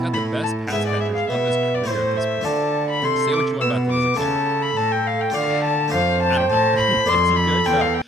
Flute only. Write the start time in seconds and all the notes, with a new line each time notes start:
Already playing: E4
0.71 G#4
1.29 B4
1.88 C5
2.46 D5
3.04 A4
3.60 B4
4.18 A4
5.35 D5
5.93 C5
7.10 A4